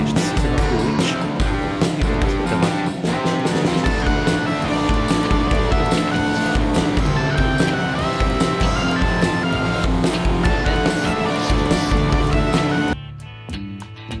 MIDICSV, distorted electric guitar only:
0, 0, Header, 1, 3, 480
1, 0, Start_track
1, 0, Tempo, 412655
1, 670, Time_signature, 4, 2, 24, 8
1, 15040, End_track
2, 0, Start_track
2, 0, Title_t, "Distorted electric guitar"
2, 0, Program_c, 0, 30
2, 0, Note_on_c, 0, 50, 68
2, 0, Note_on_c, 0, 57, 71
2, 151, Note_off_c, 0, 50, 0
2, 158, Note_off_c, 0, 57, 0
2, 192, Note_on_c, 0, 55, 100
2, 204, Note_on_c, 0, 67, 107
2, 205, Note_on_c, 0, 62, 95
2, 424, Note_off_c, 0, 55, 0
2, 430, Note_off_c, 0, 62, 0
2, 430, Note_off_c, 0, 67, 0
2, 444, Note_on_c, 0, 62, 90
2, 449, Note_on_c, 0, 69, 90
2, 460, Note_on_c, 0, 74, 98
2, 670, Note_off_c, 0, 62, 0
2, 672, Note_off_c, 0, 69, 0
2, 678, Note_off_c, 0, 74, 0
2, 690, Note_on_c, 0, 50, 105
2, 705, Note_on_c, 0, 57, 106
2, 715, Note_on_c, 0, 62, 110
2, 913, Note_off_c, 0, 50, 0
2, 920, Note_off_c, 0, 57, 0
2, 925, Note_off_c, 0, 62, 0
2, 956, Note_on_c, 0, 50, 70
2, 958, Note_on_c, 0, 57, 73
2, 1125, Note_off_c, 0, 50, 0
2, 1126, Note_off_c, 0, 57, 0
2, 1167, Note_on_c, 0, 48, 87
2, 1180, Note_on_c, 0, 55, 86
2, 1186, Note_on_c, 0, 60, 99
2, 1391, Note_off_c, 0, 48, 0
2, 1397, Note_off_c, 0, 55, 0
2, 1401, Note_off_c, 0, 60, 0
2, 1416, Note_on_c, 0, 50, 66
2, 1417, Note_on_c, 0, 57, 82
2, 1595, Note_off_c, 0, 50, 0
2, 1595, Note_off_c, 0, 57, 0
2, 1643, Note_on_c, 0, 55, 95
2, 1649, Note_on_c, 0, 67, 113
2, 1651, Note_on_c, 0, 62, 109
2, 2109, Note_off_c, 0, 55, 0
2, 2112, Note_off_c, 0, 67, 0
2, 2113, Note_off_c, 0, 62, 0
2, 2367, Note_on_c, 0, 50, 91
2, 2380, Note_on_c, 0, 57, 93
2, 2388, Note_on_c, 0, 62, 104
2, 2591, Note_off_c, 0, 50, 0
2, 2596, Note_off_c, 0, 57, 0
2, 2601, Note_off_c, 0, 62, 0
2, 2601, Note_on_c, 0, 55, 99
2, 2615, Note_on_c, 0, 62, 104
2, 2625, Note_on_c, 0, 67, 117
2, 2828, Note_off_c, 0, 55, 0
2, 2835, Note_off_c, 0, 62, 0
2, 2839, Note_off_c, 0, 67, 0
2, 2843, Note_on_c, 0, 53, 97
2, 2848, Note_on_c, 0, 60, 92
2, 2858, Note_on_c, 0, 65, 90
2, 3069, Note_off_c, 0, 53, 0
2, 3071, Note_off_c, 0, 60, 0
2, 3076, Note_off_c, 0, 65, 0
2, 3081, Note_on_c, 0, 55, 85
2, 3084, Note_on_c, 0, 62, 90
2, 3091, Note_on_c, 0, 67, 99
2, 3307, Note_off_c, 0, 55, 0
2, 3309, Note_off_c, 0, 62, 0
2, 3312, Note_off_c, 0, 67, 0
2, 3576, Note_on_c, 0, 60, 97
2, 3586, Note_on_c, 0, 67, 108
2, 3591, Note_on_c, 0, 72, 101
2, 4034, Note_off_c, 0, 60, 0
2, 4040, Note_off_c, 0, 67, 0
2, 4042, Note_off_c, 0, 72, 0
2, 4047, Note_on_c, 0, 50, 94
2, 4057, Note_on_c, 0, 57, 99
2, 4061, Note_on_c, 0, 62, 107
2, 4270, Note_off_c, 0, 50, 0
2, 4275, Note_off_c, 0, 57, 0
2, 4277, Note_off_c, 0, 62, 0
2, 4277, Note_on_c, 0, 53, 85
2, 4287, Note_on_c, 0, 60, 99
2, 4296, Note_on_c, 0, 65, 100
2, 4505, Note_off_c, 0, 53, 0
2, 4510, Note_off_c, 0, 60, 0
2, 4514, Note_off_c, 0, 65, 0
2, 4516, Note_on_c, 0, 50, 99
2, 4526, Note_on_c, 0, 57, 107
2, 4538, Note_on_c, 0, 62, 112
2, 4758, Note_off_c, 0, 50, 0
2, 4758, Note_off_c, 0, 57, 0
2, 4762, Note_on_c, 0, 50, 75
2, 4763, Note_on_c, 0, 57, 83
2, 4765, Note_off_c, 0, 62, 0
2, 4769, Note_on_c, 0, 62, 93
2, 4971, Note_off_c, 0, 50, 0
2, 4976, Note_on_c, 0, 50, 84
2, 4980, Note_off_c, 0, 57, 0
2, 4985, Note_on_c, 0, 57, 89
2, 4991, Note_off_c, 0, 62, 0
2, 4995, Note_on_c, 0, 62, 90
2, 5210, Note_off_c, 0, 57, 0
2, 5212, Note_off_c, 0, 50, 0
2, 5217, Note_off_c, 0, 62, 0
2, 5224, Note_on_c, 0, 57, 103
2, 5226, Note_on_c, 0, 50, 99
2, 5231, Note_on_c, 0, 62, 96
2, 5410, Note_off_c, 0, 50, 0
2, 5415, Note_off_c, 0, 57, 0
2, 5424, Note_on_c, 0, 50, 112
2, 5429, Note_on_c, 0, 57, 99
2, 5430, Note_off_c, 0, 62, 0
2, 5444, Note_on_c, 0, 62, 118
2, 5664, Note_off_c, 0, 50, 0
2, 5670, Note_off_c, 0, 57, 0
2, 5678, Note_on_c, 0, 50, 78
2, 5679, Note_off_c, 0, 62, 0
2, 5684, Note_on_c, 0, 57, 86
2, 5693, Note_on_c, 0, 62, 100
2, 5928, Note_off_c, 0, 50, 0
2, 5937, Note_off_c, 0, 62, 0
2, 5941, Note_off_c, 0, 57, 0
2, 5942, Note_on_c, 0, 50, 97
2, 5951, Note_on_c, 0, 62, 96
2, 5955, Note_on_c, 0, 57, 94
2, 6163, Note_off_c, 0, 50, 0
2, 6170, Note_off_c, 0, 57, 0
2, 6170, Note_off_c, 0, 62, 0
2, 6177, Note_on_c, 0, 50, 87
2, 6184, Note_on_c, 0, 57, 86
2, 6184, Note_on_c, 0, 62, 92
2, 6417, Note_off_c, 0, 57, 0
2, 6420, Note_off_c, 0, 50, 0
2, 6426, Note_off_c, 0, 62, 0
2, 6431, Note_on_c, 0, 57, 108
2, 6434, Note_on_c, 0, 50, 93
2, 6440, Note_on_c, 0, 62, 100
2, 6645, Note_off_c, 0, 50, 0
2, 6651, Note_off_c, 0, 57, 0
2, 6655, Note_off_c, 0, 62, 0
2, 6659, Note_on_c, 0, 50, 91
2, 6665, Note_on_c, 0, 57, 83
2, 6669, Note_on_c, 0, 62, 94
2, 6887, Note_off_c, 0, 50, 0
2, 6892, Note_off_c, 0, 57, 0
2, 6901, Note_on_c, 0, 50, 79
2, 6906, Note_on_c, 0, 57, 86
2, 6907, Note_off_c, 0, 62, 0
2, 6921, Note_on_c, 0, 62, 91
2, 7133, Note_off_c, 0, 50, 0
2, 7145, Note_off_c, 0, 57, 0
2, 7145, Note_off_c, 0, 62, 0
2, 7147, Note_on_c, 0, 50, 89
2, 7159, Note_on_c, 0, 57, 102
2, 7159, Note_on_c, 0, 62, 109
2, 7388, Note_off_c, 0, 50, 0
2, 7399, Note_off_c, 0, 57, 0
2, 7402, Note_on_c, 0, 50, 89
2, 7405, Note_off_c, 0, 62, 0
2, 7413, Note_on_c, 0, 57, 105
2, 7419, Note_on_c, 0, 62, 103
2, 7621, Note_off_c, 0, 50, 0
2, 7633, Note_off_c, 0, 57, 0
2, 7635, Note_on_c, 0, 50, 94
2, 7646, Note_off_c, 0, 62, 0
2, 7647, Note_on_c, 0, 57, 99
2, 7660, Note_on_c, 0, 62, 98
2, 7874, Note_off_c, 0, 50, 0
2, 7880, Note_off_c, 0, 57, 0
2, 7888, Note_on_c, 0, 50, 84
2, 7889, Note_off_c, 0, 62, 0
2, 7894, Note_on_c, 0, 57, 100
2, 7903, Note_on_c, 0, 62, 93
2, 8103, Note_off_c, 0, 50, 0
2, 8106, Note_off_c, 0, 57, 0
2, 8110, Note_off_c, 0, 62, 0
2, 8131, Note_on_c, 0, 48, 92
2, 8137, Note_on_c, 0, 55, 94
2, 8143, Note_on_c, 0, 60, 112
2, 8339, Note_off_c, 0, 48, 0
2, 8353, Note_on_c, 0, 48, 109
2, 8359, Note_off_c, 0, 55, 0
2, 8371, Note_off_c, 0, 60, 0
2, 8373, Note_on_c, 0, 55, 104
2, 8376, Note_on_c, 0, 60, 123
2, 8597, Note_off_c, 0, 48, 0
2, 8603, Note_off_c, 0, 55, 0
2, 8611, Note_on_c, 0, 48, 87
2, 8613, Note_off_c, 0, 60, 0
2, 8617, Note_on_c, 0, 55, 89
2, 8617, Note_on_c, 0, 60, 85
2, 8836, Note_off_c, 0, 48, 0
2, 8839, Note_off_c, 0, 55, 0
2, 8850, Note_on_c, 0, 48, 78
2, 8853, Note_on_c, 0, 55, 90
2, 8855, Note_off_c, 0, 60, 0
2, 8859, Note_on_c, 0, 60, 90
2, 9062, Note_off_c, 0, 48, 0
2, 9076, Note_off_c, 0, 55, 0
2, 9076, Note_on_c, 0, 48, 96
2, 9088, Note_off_c, 0, 60, 0
2, 9090, Note_on_c, 0, 55, 99
2, 9092, Note_on_c, 0, 60, 111
2, 9305, Note_off_c, 0, 48, 0
2, 9309, Note_off_c, 0, 55, 0
2, 9312, Note_off_c, 0, 60, 0
2, 9319, Note_on_c, 0, 48, 94
2, 9323, Note_on_c, 0, 55, 117
2, 9326, Note_on_c, 0, 60, 103
2, 9550, Note_off_c, 0, 48, 0
2, 9562, Note_off_c, 0, 55, 0
2, 9564, Note_on_c, 0, 48, 100
2, 9567, Note_off_c, 0, 60, 0
2, 9576, Note_on_c, 0, 55, 99
2, 9581, Note_on_c, 0, 60, 103
2, 9781, Note_off_c, 0, 48, 0
2, 9787, Note_off_c, 0, 55, 0
2, 9788, Note_off_c, 0, 60, 0
2, 9795, Note_on_c, 0, 48, 98
2, 9801, Note_on_c, 0, 55, 98
2, 9801, Note_on_c, 0, 60, 100
2, 10017, Note_off_c, 0, 48, 0
2, 10020, Note_off_c, 0, 55, 0
2, 10020, Note_off_c, 0, 60, 0
2, 10033, Note_on_c, 0, 41, 101
2, 10040, Note_on_c, 0, 48, 111
2, 10049, Note_on_c, 0, 53, 100
2, 10233, Note_off_c, 0, 41, 0
2, 10246, Note_off_c, 0, 48, 0
2, 10247, Note_on_c, 0, 41, 98
2, 10254, Note_off_c, 0, 53, 0
2, 10260, Note_on_c, 0, 48, 110
2, 10268, Note_on_c, 0, 53, 117
2, 10495, Note_off_c, 0, 48, 0
2, 10499, Note_off_c, 0, 41, 0
2, 10509, Note_on_c, 0, 48, 93
2, 10513, Note_on_c, 0, 41, 94
2, 10517, Note_off_c, 0, 53, 0
2, 10531, Note_on_c, 0, 53, 94
2, 10716, Note_off_c, 0, 41, 0
2, 10730, Note_on_c, 0, 41, 79
2, 10731, Note_off_c, 0, 48, 0
2, 10733, Note_off_c, 0, 53, 0
2, 10744, Note_on_c, 0, 48, 78
2, 10747, Note_on_c, 0, 53, 93
2, 10961, Note_off_c, 0, 41, 0
2, 10971, Note_off_c, 0, 48, 0
2, 10975, Note_off_c, 0, 53, 0
2, 10975, Note_on_c, 0, 41, 93
2, 10985, Note_on_c, 0, 48, 99
2, 10989, Note_on_c, 0, 53, 108
2, 11208, Note_off_c, 0, 41, 0
2, 11217, Note_off_c, 0, 48, 0
2, 11222, Note_on_c, 0, 41, 104
2, 11223, Note_off_c, 0, 53, 0
2, 11231, Note_on_c, 0, 48, 110
2, 11237, Note_on_c, 0, 53, 117
2, 11444, Note_off_c, 0, 41, 0
2, 11458, Note_on_c, 0, 41, 97
2, 11460, Note_off_c, 0, 48, 0
2, 11464, Note_off_c, 0, 53, 0
2, 11474, Note_on_c, 0, 48, 98
2, 11478, Note_on_c, 0, 53, 104
2, 11692, Note_off_c, 0, 41, 0
2, 11703, Note_off_c, 0, 48, 0
2, 11704, Note_off_c, 0, 53, 0
2, 11706, Note_on_c, 0, 41, 93
2, 11717, Note_on_c, 0, 48, 87
2, 11718, Note_on_c, 0, 53, 96
2, 11947, Note_off_c, 0, 41, 0
2, 11955, Note_off_c, 0, 48, 0
2, 11961, Note_off_c, 0, 53, 0
2, 11961, Note_on_c, 0, 41, 85
2, 11969, Note_on_c, 0, 48, 84
2, 11975, Note_on_c, 0, 53, 97
2, 12181, Note_off_c, 0, 41, 0
2, 12185, Note_off_c, 0, 48, 0
2, 12188, Note_off_c, 0, 53, 0
2, 12208, Note_on_c, 0, 57, 111
2, 12211, Note_on_c, 0, 50, 99
2, 12217, Note_on_c, 0, 62, 109
2, 12439, Note_off_c, 0, 50, 0
2, 12443, Note_on_c, 0, 50, 93
2, 12451, Note_off_c, 0, 57, 0
2, 12453, Note_off_c, 0, 62, 0
2, 12456, Note_on_c, 0, 57, 103
2, 12458, Note_on_c, 0, 62, 90
2, 12675, Note_off_c, 0, 50, 0
2, 12680, Note_on_c, 0, 50, 79
2, 12682, Note_off_c, 0, 62, 0
2, 12683, Note_off_c, 0, 57, 0
2, 12687, Note_on_c, 0, 57, 88
2, 12687, Note_on_c, 0, 62, 85
2, 12892, Note_off_c, 0, 50, 0
2, 12905, Note_off_c, 0, 57, 0
2, 12906, Note_on_c, 0, 50, 86
2, 12914, Note_off_c, 0, 62, 0
2, 12919, Note_on_c, 0, 57, 91
2, 12928, Note_on_c, 0, 62, 98
2, 13124, Note_off_c, 0, 50, 0
2, 13127, Note_off_c, 0, 57, 0
2, 13137, Note_off_c, 0, 62, 0
2, 13138, Note_on_c, 0, 50, 93
2, 13141, Note_on_c, 0, 57, 108
2, 13151, Note_on_c, 0, 62, 103
2, 13366, Note_off_c, 0, 50, 0
2, 13374, Note_off_c, 0, 57, 0
2, 13377, Note_off_c, 0, 62, 0
2, 13380, Note_on_c, 0, 50, 88
2, 13388, Note_on_c, 0, 57, 95
2, 13391, Note_on_c, 0, 62, 93
2, 13625, Note_off_c, 0, 50, 0
2, 13629, Note_off_c, 0, 57, 0
2, 13638, Note_off_c, 0, 62, 0
2, 13639, Note_on_c, 0, 50, 85
2, 13643, Note_on_c, 0, 57, 96
2, 13652, Note_on_c, 0, 62, 107
2, 13853, Note_off_c, 0, 50, 0
2, 13867, Note_on_c, 0, 50, 86
2, 13870, Note_off_c, 0, 57, 0
2, 13874, Note_off_c, 0, 62, 0
2, 13884, Note_on_c, 0, 57, 98
2, 13888, Note_on_c, 0, 62, 98
2, 14109, Note_off_c, 0, 50, 0
2, 14109, Note_off_c, 0, 57, 0
2, 14120, Note_off_c, 0, 62, 0
2, 14123, Note_on_c, 0, 50, 99
2, 14123, Note_on_c, 0, 57, 103
2, 14134, Note_on_c, 0, 62, 113
2, 14358, Note_off_c, 0, 50, 0
2, 14361, Note_off_c, 0, 57, 0
2, 14364, Note_off_c, 0, 62, 0
2, 14372, Note_on_c, 0, 50, 83
2, 14374, Note_on_c, 0, 57, 93
2, 14378, Note_on_c, 0, 62, 100
2, 14600, Note_off_c, 0, 50, 0
2, 14607, Note_off_c, 0, 57, 0
2, 14609, Note_off_c, 0, 62, 0
2, 14614, Note_on_c, 0, 50, 89
2, 14621, Note_on_c, 0, 57, 85
2, 14623, Note_on_c, 0, 62, 102
2, 14832, Note_off_c, 0, 50, 0
2, 14844, Note_off_c, 0, 57, 0
2, 14846, Note_on_c, 0, 50, 92
2, 14847, Note_off_c, 0, 62, 0
2, 14858, Note_on_c, 0, 57, 94
2, 14861, Note_on_c, 0, 62, 101
2, 15040, Note_off_c, 0, 50, 0
2, 15040, Note_off_c, 0, 57, 0
2, 15040, Note_off_c, 0, 62, 0
2, 15040, End_track
3, 0, Start_track
3, 0, Title_t, "Muted distorted electric guitar strokes"
3, 2141, Note_on_c, 9, 29, 62
3, 2257, Note_off_c, 9, 29, 0
3, 3333, Note_on_c, 9, 29, 64
3, 3450, Note_off_c, 9, 29, 0
3, 15040, End_track
0, 0, End_of_file